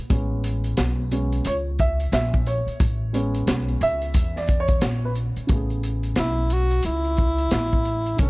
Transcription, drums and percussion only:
0.10 kick loud
0.10 closed hi-hat medium
0.44 closed hi-hat medium
0.64 closed hi-hat medium
0.77 snare loud
0.77 closed hi-hat medium
1.11 closed hi-hat medium
1.32 closed hi-hat soft
1.45 closed hi-hat loud
1.79 kick medium
1.79 closed hi-hat medium
2.00 closed hi-hat medium
2.13 snare loud
2.13 closed hi-hat medium
2.33 kick medium
2.33 closed hi-hat soft
2.46 closed hi-hat medium
2.68 closed hi-hat soft
2.80 kick loud
2.80 closed hi-hat medium
3.14 closed hi-hat medium
3.34 closed hi-hat medium
3.47 snare loud
3.47 closed hi-hat medium
3.68 closed hi-hat soft
3.81 closed hi-hat medium
4.02 closed hi-hat soft
4.14 kick loud
4.14 closed hi-hat loud
4.36 snare soft
4.47 kick medium
4.47 closed hi-hat medium
4.68 kick medium
4.68 closed hi-hat medium
4.81 snare loud
4.81 closed hi-hat medium
5.15 closed hi-hat medium
5.37 closed hi-hat soft
5.49 kick loud
5.49 closed hi-hat medium
5.70 closed hi-hat soft
5.83 closed hi-hat medium
6.03 closed hi-hat medium
6.16 snare loud
6.16 closed hi-hat medium
6.50 closed hi-hat medium
6.71 closed hi-hat soft
6.83 closed hi-hat medium
7.05 closed hi-hat soft
7.17 kick medium
7.17 closed hi-hat medium
7.38 closed hi-hat medium
7.51 snare loud
7.51 closed hi-hat medium
7.72 kick medium
7.72 closed hi-hat soft
7.85 closed hi-hat medium
8.06 closed hi-hat soft
8.18 kick loud
8.18 closed hi-hat medium

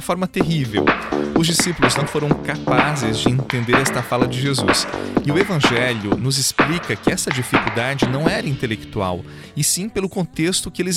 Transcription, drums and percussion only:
0.40 kick loud
0.40 closed hi-hat medium
0.40 ride medium
0.40 shaker soft
0.53 closed hi-hat soft
0.64 open hi-hat loud
0.64 ride medium
0.64 shaker medium
0.77 closed hi-hat soft
0.77 shaker soft
0.88 kick loud
0.88 clap loud
0.88 closed hi-hat loud
0.88 ride medium
0.88 shaker soft
1.01 closed hi-hat soft
1.12 open hi-hat loud
1.12 ride medium
1.12 shaker medium
1.24 closed hi-hat soft
1.24 shaker soft
1.36 kick loud
1.36 closed hi-hat loud
1.36 ride medium
1.36 shaker soft
1.48 closed hi-hat soft
1.60 finger snap medium
1.60 kick medium
1.60 open hi-hat loud
1.60 ride medium
1.60 shaker medium
1.72 closed hi-hat soft
1.72 shaker soft
1.83 kick loud
1.83 clap loud
1.83 closed hi-hat loud
1.83 ride medium
1.83 shaker soft
1.96 finger snap medium
1.96 closed hi-hat soft
2.07 open hi-hat loud
2.07 ride medium
2.07 shaker medium
2.20 closed hi-hat soft
2.20 shaker soft
2.31 kick loud
2.31 closed hi-hat medium
2.31 ride medium
2.31 shaker soft
2.43 closed hi-hat soft
2.55 open hi-hat loud
2.55 ride medium
2.55 shaker medium
2.67 closed hi-hat soft
2.67 shaker soft
2.79 kick loud
2.79 clap loud
2.79 closed hi-hat loud
2.79 ride medium
2.79 shaker soft
2.91 closed hi-hat soft
3.02 open hi-hat loud
3.02 ride medium
3.02 shaker medium
3.15 closed hi-hat soft
3.15 shaker soft
3.26 kick loud
3.26 closed hi-hat loud
3.26 ride medium
3.26 shaker soft
3.39 closed hi-hat soft
3.50 finger snap medium
3.50 open hi-hat loud
3.50 ride medium
3.50 shaker medium
3.62 closed hi-hat soft
3.62 shaker soft
3.74 kick loud
3.74 clap loud
3.74 closed hi-hat loud
3.74 ride medium
3.74 shaker soft
3.86 finger snap medium
3.86 closed hi-hat soft
3.98 open hi-hat loud
3.98 ride medium
3.98 shaker medium
4.10 closed hi-hat soft
4.10 shaker soft
4.21 kick loud
4.21 closed hi-hat medium
4.21 ride medium
4.21 shaker soft
4.34 closed hi-hat soft
4.45 open hi-hat loud
4.45 ride medium
4.45 shaker medium
4.58 closed hi-hat soft
4.58 shaker soft
4.69 kick loud
4.69 clap loud
4.69 closed hi-hat medium
4.69 ride medium
4.69 shaker soft
4.81 closed hi-hat soft
4.93 open hi-hat loud
4.93 ride medium
4.93 shaker medium
5.05 closed hi-hat soft
5.05 shaker soft
5.17 kick loud
5.17 closed hi-hat medium
5.17 ride medium
5.17 shaker soft
5.29 closed hi-hat soft
5.41 finger snap medium
5.41 kick medium
5.41 open hi-hat loud
5.41 ride medium
5.41 shaker medium
5.53 closed hi-hat soft
5.53 shaker soft
5.64 kick loud
5.64 clap loud
5.64 closed hi-hat loud
5.64 ride medium
5.64 shaker soft
5.77 finger snap medium
5.77 closed hi-hat soft
5.88 open hi-hat loud
5.88 ride medium
5.88 shaker medium
6.01 closed hi-hat soft
6.01 shaker soft
6.12 kick loud
6.12 closed hi-hat medium
6.12 ride medium
6.12 shaker soft
6.24 closed hi-hat soft
6.36 open hi-hat loud
6.36 ride medium
6.36 shaker medium
6.48 closed hi-hat soft
6.48 shaker soft
6.59 kick loud
6.59 clap loud
6.59 closed hi-hat medium
6.59 ride medium
6.59 shaker soft
6.72 closed hi-hat soft
6.83 open hi-hat loud
6.83 ride medium
6.83 shaker medium
6.96 closed hi-hat soft
6.96 shaker soft
7.07 kick loud
7.07 closed hi-hat medium
7.07 ride medium
7.07 shaker soft
7.20 closed hi-hat soft
7.31 finger snap medium
7.31 open hi-hat loud
7.31 ride medium
7.31 shaker medium
7.43 closed hi-hat soft
7.43 shaker soft
7.55 kick loud
7.55 clap loud
7.55 closed hi-hat medium
7.55 ride medium
7.55 shaker soft
7.67 finger snap medium
7.67 closed hi-hat soft
7.79 open hi-hat loud
7.79 ride medium
7.79 shaker medium
7.91 closed hi-hat soft
7.91 shaker soft
8.02 kick loud
8.02 snare medium
8.26 kick loud
8.26 crash medium

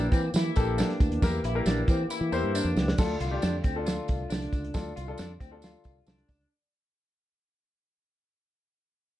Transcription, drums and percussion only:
0.12 kick loud
0.12 closed hi-hat medium
0.12 tambourine medium
0.34 snare loud
0.34 tambourine loud
0.56 kick loud
0.56 closed hi-hat medium
0.56 tambourine medium
0.78 snare loud
0.78 tambourine loud
0.90 snare soft
0.90 closed hi-hat soft
1.00 kick loud
1.00 closed hi-hat medium
1.00 tambourine medium
1.12 closed hi-hat medium
1.22 kick loud
1.22 snare loud
1.22 tambourine medium
1.44 closed hi-hat medium
1.44 tambourine medium
1.66 snare loud
1.66 tambourine loud
1.88 kick loud
1.88 closed hi-hat medium
1.88 tambourine medium
2.10 tambourine loud
2.32 tambourine medium
2.55 tambourine loud
2.76 snare loud
2.76 tambourine medium
2.88 snare loud
2.98 kick loud
2.98 snare loud
2.98 crash medium
2.98 tambourine medium
3.20 closed hi-hat medium
3.20 tambourine soft
3.42 snare loud
3.42 tambourine loud
3.64 kick loud
3.64 closed hi-hat medium
3.64 tambourine medium
3.87 snare loud
3.87 tambourine loud
4.08 kick loud
4.08 closed hi-hat medium
4.08 tambourine medium
4.30 snare loud
4.30 tambourine medium
4.42 snare soft
4.42 closed hi-hat soft
4.53 kick medium
4.53 closed hi-hat medium
4.53 tambourine medium
4.64 closed hi-hat soft
4.74 kick loud
4.74 snare loud
4.74 tambourine medium
4.97 closed hi-hat medium
4.97 tambourine soft
5.18 snare loud
5.18 tambourine loud
5.40 kick medium
5.40 closed hi-hat medium
5.40 tambourine medium
5.62 snare loud
5.62 tambourine loud
5.84 kick medium
5.84 closed hi-hat medium
5.84 tambourine medium
6.07 snare loud
6.07 tambourine medium
6.18 closed hi-hat soft
6.29 kick medium
6.29 closed hi-hat medium
6.29 tambourine medium
6.41 closed hi-hat soft

